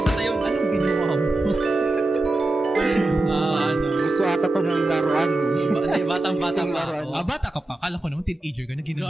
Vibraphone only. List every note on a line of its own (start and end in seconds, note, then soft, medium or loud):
0.00 0.41 D4 medium
0.00 0.46 E4 medium
0.00 0.06 G4 medium
0.00 0.46 A4 medium
0.00 0.30 D5 medium
0.00 0.06 E5 medium
0.00 0.46 B5 medium
0.00 0.46 C6 medium
0.06 0.29 G4 medium
0.06 0.29 E5 medium
0.30 0.67 D5 medium
0.41 0.77 D4 medium
0.41 0.78 F#4 medium
0.46 0.79 A4 medium
0.46 0.81 C#5 medium
0.80 1.50 D4 medium
0.80 1.51 F#4 medium
0.85 1.53 A4 medium
0.85 1.54 B4 medium
1.58 2.77 D4 medium
1.58 2.78 F#4 medium
1.63 2.01 A4 medium
1.63 2.02 E5 medium
2.25 2.39 D5 medium
2.25 2.39 B5 medium
2.40 2.63 C#5 medium
2.40 2.63 A5 medium
2.64 3.01 A4 medium
2.64 3.01 F#5 medium
2.75 3.45 G3 medium
2.75 3.46 D#4 medium
2.75 3.47 F4 medium
2.80 3.48 A#4 medium
2.80 3.48 B4 loud
3.53 3.89 D4 medium
3.53 3.90 E4 medium
3.58 3.91 G4 medium
3.58 3.92 B4 medium
3.92 4.62 D4 medium
3.92 4.63 E4 medium
3.97 4.64 G4 medium
3.97 4.65 A4 medium
4.70 5.08 D4 medium
4.70 5.12 E4 medium
4.75 5.13 G4 medium
4.75 5.14 C5 medium
5.09 6.43 D4 medium
5.09 6.45 F#4 medium
5.14 6.46 A4 medium
5.14 6.47 C#5 medium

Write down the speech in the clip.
Basta yung, Anong ginawa mo? ah, ano, Gusto ata to ng laruan eh. ba, hindi, batang-bata Isang pa laruan. ako. ah, bata ka pa. Kala ko naman teenager ka na ginawa.